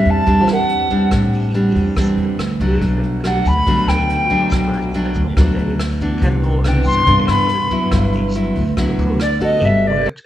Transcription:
0.00 0.25 A2 medium
0.00 0.23 G3 medium
0.00 0.23 C4 medium
0.00 0.24 D4 medium
0.00 0.11 E5 medium
0.05 0.25 E2 medium
0.05 kick soft
0.05 closed hi-hat soft
0.10 0.50 A5 loud
0.27 0.37 E2 medium
0.27 1.10 E3 medium
0.27 0.87 G3 medium
0.27 0.87 C4 medium
0.27 0.88 D4 medium
0.27 kick medium
0.27 closed hi-hat soft
0.47 1.07 E2 medium
0.47 cross-stick medium
0.47 closed hi-hat soft
0.52 1.10 F#5 loud
0.69 closed hi-hat soft
0.90 1.51 G3 medium
0.90 1.51 C4 medium
0.90 1.51 D4 medium
0.90 kick soft
0.90 closed hi-hat soft
1.11 1.71 A1 loud
1.11 1.95 A2 medium
1.11 kick medium
1.11 cross-stick medium
1.11 closed hi-hat soft
1.33 closed hi-hat soft
1.54 1.93 G3 medium
1.54 1.93 C4 medium
1.54 1.94 D4 medium
1.54 closed hi-hat soft
1.75 1.95 E2 loud
1.75 kick soft
1.75 closed hi-hat soft
1.96 2.06 E2 medium
1.96 2.80 E3 medium
1.96 2.39 G3 medium
1.96 2.40 C4 medium
1.96 2.40 D4 medium
1.96 kick medium
1.96 cross-stick medium
1.96 closed hi-hat soft
2.17 2.37 E2 medium
2.17 closed hi-hat soft
2.38 2.57 D2 medium
2.38 cross-stick medium
2.38 closed hi-hat soft
2.60 2.79 C2 medium
2.60 3.21 F#3 medium
2.60 3.21 A3 medium
2.60 3.21 D4 medium
2.60 kick soft
2.60 closed hi-hat soft
2.81 3.41 B1 loud
2.81 3.65 B2 medium
2.81 kick medium
2.81 closed hi-hat soft
3.03 closed hi-hat soft
3.24 3.51 F#3 medium
3.24 3.52 A3 medium
3.24 3.52 D4 medium
3.24 3.49 F#5 medium
3.24 cross-stick medium
3.24 closed hi-hat soft
3.45 3.65 D2 medium
3.45 3.89 B5 loud
3.45 kick soft
3.45 closed hi-hat soft
3.67 3.77 D2 loud
3.67 4.50 B2 medium
3.67 4.28 F#3 medium
3.67 4.28 A3 medium
3.67 4.28 D4 medium
3.67 kick medium
3.67 closed hi-hat soft
3.87 4.47 D2 medium
3.87 4.52 G5 loud
3.87 cross-stick medium
3.87 closed hi-hat soft
4.10 closed hi-hat medium
4.30 4.91 F#3 medium
4.30 4.91 A3 medium
4.30 4.91 D4 medium
4.30 kick soft
4.30 closed hi-hat soft
4.51 5.11 B1 loud
4.51 5.35 B2 medium
4.51 kick medium
4.51 cross-stick medium
4.51 closed hi-hat medium
4.74 closed hi-hat soft
4.94 5.22 F#3 medium
4.94 5.22 A3 medium
4.94 5.22 D4 medium
4.94 closed hi-hat soft
5.15 5.35 D2 loud
5.15 kick soft
5.15 closed hi-hat soft
5.36 5.46 D2 loud
5.36 6.20 B2 medium
5.36 5.79 F#3 medium
5.36 5.79 A3 medium
5.36 5.79 D4 medium
5.36 kick medium
5.36 cross-stick medium
5.36 closed hi-hat soft
5.57 6.17 D2 medium
5.57 closed hi-hat soft
5.79 cross-stick medium
5.79 closed hi-hat soft
6.01 6.61 E3 medium
6.01 6.62 B3 medium
6.01 6.62 D4 medium
6.01 kick soft
6.01 closed hi-hat soft
6.22 6.82 C2 loud
6.22 7.05 C3 medium
6.22 kick medium
6.22 closed hi-hat soft
6.43 closed hi-hat soft
6.64 7.04 E3 medium
6.64 7.04 B3 medium
6.64 7.04 D4 medium
6.64 6.85 G5 medium
6.64 cross-stick medium
6.64 closed hi-hat soft
6.85 7.05 G2 loud
6.85 7.25 C6 loud
6.85 kick soft
6.85 closed hi-hat soft
7.07 7.17 G2 medium
7.07 7.90 G2 medium
7.07 7.49 E3 medium
7.07 7.49 B3 medium
7.07 7.49 D4 medium
7.07 kick medium
7.07 closed hi-hat soft
7.28 7.88 G2 medium
7.28 7.88 B5 loud
7.28 cross-stick medium
7.28 closed hi-hat soft
7.49 closed hi-hat soft
7.70 8.31 F#3 medium
7.70 8.31 B3 medium
7.70 8.32 E4 medium
7.70 kick soft
7.70 closed hi-hat soft
7.91 8.52 G1 loud
7.91 8.75 G2 medium
7.91 kick medium
7.91 cross-stick medium
7.91 closed hi-hat soft
8.13 closed hi-hat soft
8.35 8.62 F#3 medium
8.35 8.62 B3 medium
8.35 8.63 E4 medium
8.35 closed hi-hat soft
8.56 8.76 D2 medium
8.56 kick soft
8.56 closed hi-hat soft
8.77 8.87 D2 medium
8.77 9.61 D3 medium
8.77 9.20 F#3 medium
8.77 9.20 B3 medium
8.77 9.20 E4 medium
8.77 kick medium
8.77 cross-stick medium
8.77 closed hi-hat soft
8.97 9.58 D2 medium
8.97 closed hi-hat soft
9.20 9.40 D5 loud
9.20 cross-stick medium
9.20 closed hi-hat soft
9.41 10.01 B3 medium
9.41 10.02 F#4 medium
9.41 10.02 A4 medium
9.41 9.66 D#5 loud
9.41 kick soft
9.41 closed hi-hat soft
9.61 10.10 G1 loud
9.61 10.10 G3 soft
9.61 9.88 E5 loud
9.87 10.10 D5 medium
10.06 10.10 B3 soft
10.06 10.10 F#4 medium
10.06 10.10 A4 medium

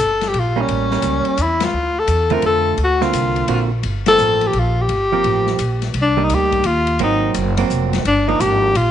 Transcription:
0.00 0.33 G1 medium
0.00 0.30 A4 medium
0.21 snare soft
0.21 ride soft
0.28 0.41 G4 medium
0.34 0.68 A#1 medium
0.34 kick soft
0.34 ride medium
0.39 0.63 F4 medium
0.56 0.90 G3 medium
0.56 0.91 A#3 medium
0.56 0.91 C#4 medium
0.61 1.43 C#4 medium
0.68 1.02 A1 medium
0.68 kick soft
0.68 ride medium
0.91 1.37 G3 medium
0.91 1.37 A#3 medium
0.91 1.37 C#4 soft
0.91 snare soft
1.02 1.25 C#2 medium
1.02 kick soft
1.02 hi-hat pedal medium
1.02 ride medium
1.25 ride soft
1.37 1.73 E2 medium
1.37 kick soft
1.37 hi-hat pedal soft
1.37 ride medium
1.42 1.66 E4 medium
1.60 2.00 F4 medium
1.60 snare medium
1.60 ride medium
1.73 2.07 D2 medium
1.99 2.35 A4 loud
2.07 2.42 E2 medium
2.07 kick soft
2.07 hi-hat pedal soft
2.07 ride medium
2.30 2.76 D3 medium
2.30 2.76 A3 medium
2.30 2.77 C4 medium
2.30 2.77 F4 medium
2.30 2.45 A#4 medium
2.30 ride soft
2.42 2.77 F2 medium
2.42 2.78 A4 loud
2.42 kick soft
2.42 ride medium
2.78 3.12 D2 medium
2.78 kick soft
2.78 ride medium
2.84 3.05 F#4 medium
3.01 3.47 D3 medium
3.01 3.47 A#3 medium
3.01 3.47 C4 medium
3.01 3.73 F4 medium
3.01 snare soft
3.13 3.47 C2 medium
3.13 kick soft
3.13 hi-hat pedal medium
3.13 ride medium
3.36 ride soft
3.48 3.83 A#1 medium
3.48 3.69 D3 soft
3.48 3.70 A#3 soft
3.48 3.70 C4 medium
3.48 3.70 F#4 medium
3.48 kick soft
3.48 ride medium
3.83 4.18 G1 medium
3.83 kick soft
3.83 ride medium
4.06 4.52 F3 medium
4.06 4.53 A#3 medium
4.06 4.53 C4 medium
4.06 4.48 A4 loud
4.06 snare medium
4.06 ride medium
4.18 4.53 A1 medium
4.18 hi-hat pedal medium
4.41 ride soft
4.47 4.61 G4 medium
4.53 4.88 A#1 medium
4.53 kick soft
4.53 ride soft
4.59 4.83 F4 medium
4.81 5.84 G4 medium
4.89 5.23 G1 medium
4.89 kick soft
4.89 ride medium
5.12 5.57 F3 medium
5.12 5.58 A#3 medium
5.12 5.58 C4 medium
5.24 5.58 A1 medium
5.24 kick soft
5.24 ride medium
5.47 snare soft
5.59 5.93 A#1 medium
5.59 kick soft
5.59 hi-hat pedal soft
5.59 ride medium
5.82 snare soft
5.82 ride soft
5.94 6.28 C2 medium
5.94 kick soft
5.94 ride medium
6.01 6.25 D4 medium
6.17 6.62 G3 medium
6.17 6.63 A#3 medium
6.17 6.63 D#4 medium
6.24 6.36 D#4 medium
6.30 6.64 D2 medium
6.30 kick soft
6.30 hi-hat pedal soft
6.30 ride medium
6.34 6.68 G4 loud
6.52 kick soft
6.52 ride soft
6.64 6.99 D#2 medium
6.64 7.01 F4 medium
6.64 ride medium
6.87 ride soft
6.99 7.34 G#1 medium
6.99 7.53 F#3 medium
6.99 7.54 A#3 medium
6.99 7.54 C4 medium
6.99 kick soft
6.99 ride medium
7.03 7.34 D#4 medium
7.34 7.69 F#1 medium
7.34 kick soft
7.34 hi-hat pedal soft
7.34 ride medium
7.57 8.03 F#3 medium
7.57 8.03 A#3 medium
7.57 8.03 C4 medium
7.57 ride medium
7.70 8.04 F1 medium
7.70 kick soft
7.70 hi-hat pedal medium
7.93 snare medium
7.93 ride soft
8.05 8.39 G1 medium
8.05 8.30 D4 medium
8.05 kick soft
8.05 ride medium
8.28 8.73 F3 medium
8.28 8.73 A#3 medium
8.28 8.74 D4 medium
8.28 8.42 D#4 medium
8.40 8.74 G#1 medium
8.40 8.78 G4 loud
8.40 kick soft
8.40 hi-hat pedal medium
8.40 ride medium
8.75 8.90 A#1 medium
8.75 8.90 F4 medium
8.75 kick soft
8.75 ride medium

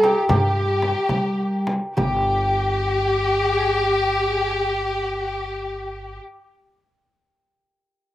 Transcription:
0.00 0.12 G3 medium
0.00 1.39 F4 medium
0.00 0.27 G4 medium
0.00 0.29 G4 medium
0.00 2.67 A#4 medium
0.00 frame drum medium
0.27 0.92 G2 medium
0.27 1.63 G4 medium
0.27 1.96 G4 medium
0.27 1.64 G4 medium
0.27 frame drum medium
0.82 frame drum medium
1.09 1.78 G3 medium
1.09 frame drum medium
1.67 frame drum medium
1.96 6.18 G1 medium
1.96 3.44 G4 loud
1.96 6.17 G4 medium
1.96 6.18 G4 medium
1.96 frame drum medium
3.44 3.85 G#4 loud
3.85 4.28 G4 loud
4.28 4.69 G#4 loud
4.69 6.16 G4 loud

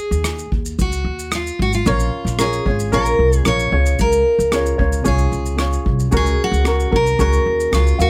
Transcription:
0.00 0.49 G#4 medium
0.11 0.44 D#2 medium
0.11 shaker soft
0.24 cross-stick loud
0.24 shaker medium
0.39 shaker soft
0.52 0.74 D#2 medium
0.52 kick medium
0.66 shaker medium
0.79 1.01 C#2 medium
0.79 1.35 F#4 medium
0.79 kick medium
0.79 shaker medium
0.92 shaker medium
1.04 1.49 D#2 medium
1.19 shaker soft
1.32 1.61 F4 medium
1.32 cross-stick medium
1.32 shaker medium
1.47 shaker soft
1.59 1.81 G#1 medium
1.59 1.74 F#4 medium
1.59 kick medium
1.73 1.86 F4 medium
1.73 shaker soft
1.86 2.08 A#1 loud
1.86 2.39 C#4 medium
1.86 2.40 F4 medium
1.86 2.41 F4 medium
1.86 2.37 A#4 medium
1.86 2.41 C#5 medium
1.86 kick loud
1.86 shaker medium
2.00 shaker soft
2.25 2.58 A#1 medium
2.25 cross-stick soft
2.25 shaker soft
2.39 2.66 C#4 medium
2.39 2.67 F4 medium
2.39 2.94 G#4 medium
2.39 2.66 A#4 medium
2.39 2.65 C#5 medium
2.39 cross-stick loud
2.39 shaker medium
2.53 shaker medium
2.66 2.88 G#1 medium
2.66 2.92 C#4 soft
2.66 2.92 F4 soft
2.66 2.92 C#5 soft
2.66 kick medium
2.80 shaker medium
2.92 3.15 A#1 medium
2.92 3.45 C#4 medium
2.92 3.46 F4 medium
2.92 3.44 A#4 medium
2.92 3.37 A#4 medium
2.92 3.47 C#5 medium
2.92 kick medium
2.92 shaker medium
3.06 shaker soft
3.19 3.41 C2 medium
3.33 shaker soft
3.37 3.47 G#4 medium
3.45 3.68 A#1 medium
3.45 3.72 C#4 medium
3.45 3.71 F4 medium
3.45 3.72 A#4 medium
3.45 3.71 C#5 medium
3.45 4.00 C#5 medium
3.45 cross-stick medium
3.45 shaker medium
3.60 shaker soft
3.72 3.94 C#2 medium
3.72 4.53 C#4 medium
3.72 4.53 F4 medium
3.72 4.51 G#4 soft
3.72 4.54 C#5 medium
3.86 shaker medium
3.99 4.21 C#2 medium
3.99 5.07 A#4 medium
3.99 kick loud
3.99 shaker medium
4.12 shaker medium
4.39 4.72 C#2 medium
4.39 shaker soft
4.52 4.79 C#4 medium
4.52 4.78 F4 medium
4.52 4.79 G#4 medium
4.52 4.77 C#5 medium
4.52 cross-stick loud
4.52 shaker medium
4.66 shaker soft
4.78 5.01 C#2 medium
4.78 5.04 C#4 soft
4.78 5.04 F4 soft
4.78 5.05 C#5 soft
4.78 kick medium
4.93 shaker medium
5.04 5.28 C2 medium
5.04 5.58 C#4 medium
5.04 5.58 F4 medium
5.04 5.57 G#4 medium
5.04 5.83 G#4 medium
5.04 5.60 C#5 medium
5.04 kick medium
5.04 shaker medium
5.18 shaker medium
5.32 5.76 C#2 medium
5.32 shaker soft
5.46 shaker soft
5.57 6.11 C#4 medium
5.57 6.12 F4 medium
5.57 6.10 G#4 medium
5.57 6.13 C#5 medium
5.57 cross-stick medium
5.57 shaker medium
5.73 shaker soft
5.86 6.08 C2 medium
5.86 kick medium
6.00 shaker medium
6.11 6.34 C#2 loud
6.11 6.65 C#4 medium
6.11 6.66 F#4 medium
6.11 6.63 G#4 medium
6.11 6.67 A#4 medium
6.11 kick loud
6.11 shaker medium
6.17 6.42 G#4 medium
6.26 shaker soft
6.44 6.97 F#4 medium
6.52 6.85 C#2 medium
6.52 shaker soft
6.65 6.92 C#4 medium
6.65 6.91 F#4 medium
6.65 6.92 G#4 medium
6.65 6.90 A#4 medium
6.65 cross-stick loud
6.65 shaker medium
6.80 shaker soft
6.91 7.14 C2 medium
6.91 7.18 C#4 soft
6.91 7.19 F#4 soft
6.91 7.19 A#4 soft
6.91 kick medium
6.96 7.20 A#4 medium
7.07 shaker medium
7.19 7.41 C#2 medium
7.19 7.72 C#4 medium
7.19 7.73 F#4 medium
7.19 7.71 G#4 medium
7.19 7.74 A#4 medium
7.19 kick medium
7.19 shaker medium
7.33 shaker soft
7.46 7.68 D#2 medium
7.60 shaker soft
7.72 7.94 C#2 medium
7.72 8.00 C#4 medium
7.72 8.01 F4 medium
7.72 8.00 F#4 medium
7.72 7.99 G#4 soft
7.72 7.98 A#4 medium
7.72 cross-stick loud
7.72 shaker medium
7.87 shaker soft
7.99 8.09 D#2 loud
7.99 8.09 F#4 medium
7.99 8.09 F#4 soft
7.99 8.09 A#4 soft
7.99 8.09 F5 soft
7.99 shaker soft

